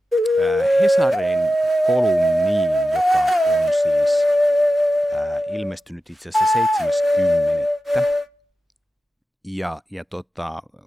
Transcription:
0.12 0.20 A#4 medium
0.18 0.26 A4 soft
0.25 0.62 A#4 medium
0.61 1.15 C#5 medium
1.13 1.21 F#5 soft
1.20 2.97 D#5 medium
2.96 3.30 F#5 medium
3.28 3.69 D#5 medium
3.68 5.69 D5 medium
6.34 6.86 A5 medium
6.85 7.73 D5 medium
7.87 8.17 D5 medium

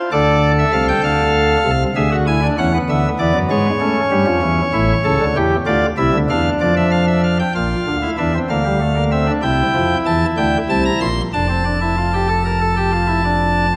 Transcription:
0.12 0.64 D2 medium
0.12 0.64 D3 loud
0.12 1.71 A4 medium
0.12 0.51 D5 medium
0.59 0.71 E5 medium
0.73 0.92 C2 medium
0.73 0.92 C3 medium
0.73 0.86 F5 medium
0.88 1.01 G5 medium
1.04 1.57 D2 medium
1.04 1.57 D3 medium
1.04 1.83 F5 medium
1.65 1.84 C2 medium
1.65 1.84 C3 medium
1.96 2.49 D2 medium
1.96 2.49 D3 medium
1.96 2.09 G#4 medium
1.96 2.15 E5 medium
2.12 2.25 F#4 medium
2.27 2.40 E4 medium
2.27 2.46 G#5 medium
2.43 2.56 D4 medium
2.58 2.77 E2 medium
2.58 2.77 E3 medium
2.58 2.71 C#4 medium
2.58 2.77 F#5 medium
2.74 3.66 B3 medium
2.89 3.08 D2 medium
2.89 3.08 D3 medium
2.89 3.08 E5 medium
3.19 3.33 E2 medium
3.19 3.32 E3 medium
3.19 3.38 D5 medium
3.34 3.48 F#2 medium
3.34 3.48 F#3 medium
3.50 3.69 G#2 medium
3.50 3.69 G#3 medium
3.50 5.37 C#5 medium
3.81 4.00 A3 loud
3.81 4.61 C#4 medium
4.11 4.25 G2 medium
4.11 4.25 G3 medium
4.27 4.40 F2 medium
4.27 4.40 F3 medium
4.42 4.62 E2 medium
4.42 4.62 E3 medium
4.73 4.93 A1 medium
4.73 4.93 A2 medium
4.73 4.93 E4 medium
5.04 5.18 C#2 medium
5.04 5.18 C#3 medium
5.04 5.24 A4 medium
5.21 5.34 D2 medium
5.21 5.34 D3 medium
5.36 5.55 E2 medium
5.36 5.55 E3 medium
5.36 5.55 G4 medium
5.66 5.86 D2 medium
5.66 5.86 D3 medium
5.66 5.86 F4 medium
5.66 5.86 D5 medium
5.97 6.11 C2 medium
5.97 6.11 C3 medium
5.97 6.17 E4 medium
5.97 6.17 E5 medium
6.13 6.27 D2 medium
6.13 6.27 D3 medium
6.29 6.49 E2 medium
6.29 6.49 E3 medium
6.29 7.38 D4 medium
6.29 6.49 F5 medium
6.61 7.42 F2 medium
6.61 7.42 F3 medium
6.61 6.74 D5 medium
6.77 6.90 E5 medium
6.91 7.05 F5 medium
7.08 7.21 E5 medium
7.24 7.37 F5 medium
7.39 7.53 G5 medium
7.55 7.75 A#1 medium
7.55 7.75 A#2 medium
7.55 7.96 F4 medium
7.55 8.10 F5 medium
7.87 8.07 D2 medium
7.87 8.07 D3 medium
8.02 8.16 E4 medium
8.18 8.38 E2 medium
8.18 8.38 E3 medium
8.18 8.32 D4 medium
8.18 8.38 E5 medium
8.35 8.48 C4 medium
8.50 9.30 D2 medium
8.50 9.30 D3 medium
8.50 8.63 A#3 medium
8.50 9.03 F5 medium
8.65 8.79 G3 medium
8.81 8.94 A3 medium
8.96 9.10 A#3 medium
9.12 9.25 C4 medium
9.12 9.31 E5 medium
9.27 9.41 D4 medium
9.43 9.63 C2 medium
9.43 9.62 C3 medium
9.43 11.06 E4 medium
9.43 9.97 G5 medium
9.75 9.94 F2 medium
9.75 9.94 F3 medium
10.06 10.25 E2 medium
10.06 10.25 E3 medium
10.06 10.25 A5 medium
10.37 10.57 D2 medium
10.37 10.57 D3 medium
10.37 10.57 G5 medium
10.69 10.89 C2 medium
10.69 10.89 C3 medium
10.69 10.83 A5 medium
10.85 10.99 A#5 medium
11.01 11.21 A#1 medium
11.01 11.21 A#2 medium
11.01 11.21 C6 medium
11.33 13.76 F1 medium
11.33 13.76 F2 medium
11.33 11.47 D4 medium
11.33 13.76 A5 medium
11.49 11.63 C4 medium
11.65 11.79 D4 medium
11.81 11.95 E4 medium
11.98 12.11 F4 medium
12.14 12.27 G4 medium
12.29 12.43 A4 medium
12.45 12.59 A#4 medium
12.61 12.75 A4 medium
12.77 12.91 G4 soft
12.92 13.06 F4 medium
13.08 13.22 E4 medium
13.24 13.66 D4 medium

